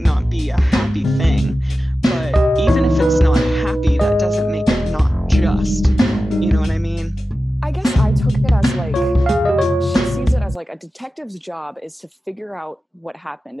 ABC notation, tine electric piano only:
X:1
M:4/4
L:1/16
Q:"Swing 16ths" 1/4=91
K:Bbdor
V:1 name="Tine electric piano"
z12 z2 [Ge]2 | [_Fd]2 [E_c]6 [Ae]6 z2 | z16 | z6 [Fd]2 [Af] [Ge] [Fd]4 z2 |]
V:2 name="Tine electric piano" clef=bass
z6 [D,A,C]2 z8 | [_F,_CE]2 z12 z2 | [G,A,E]6 [G,A,E]2 z8 | [C,D,A,]16 |]